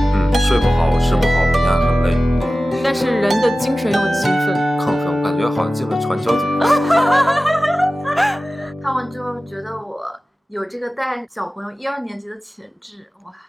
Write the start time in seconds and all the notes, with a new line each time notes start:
Already playing: G1 D3 D4 A5
0.01 G2
0.32 B3 G#5
0.61 E1 E2 E3 G#3 B3 G#4
0.92 G#4
1.21 E3 B3 E5
1.54 D5
1.81 B2
2.12 G#3
2.40 E2 C4
2.71 G4
3.00 E3 C4
3.30 A5
3.60 E2
3.91 G3 G5
4.23 D3 A4 F#5
4.55 A4
4.87 D4 A4
5.55 A2
5.91 F#4
6.26 G2 D3 B3 D5
6.32 D4 G4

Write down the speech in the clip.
嗯，睡不好，吃不好，每天还很累，对，但是人的精神又很兴奋。亢奋。我感觉好像进了传销组织。他们就觉得我有这个带小朋友一二年级的潜质，哇！